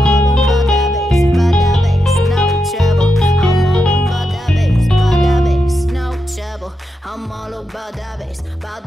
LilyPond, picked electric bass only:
\new Staff \with { instrumentName = "Picked electric bass" } { \clef bass \time 4/4 \key des \major \tempo 4 = 142 des,2~ des,16 r16 des,8 f,8 f,,8 | ges,,2~ ges,,16 r16 ges,,8 aes,,8 f,,8 | ges,,2~ ges,,16 r16 ges,,8 bes,,8 aes,,8 | des,1~ |
des,1 | }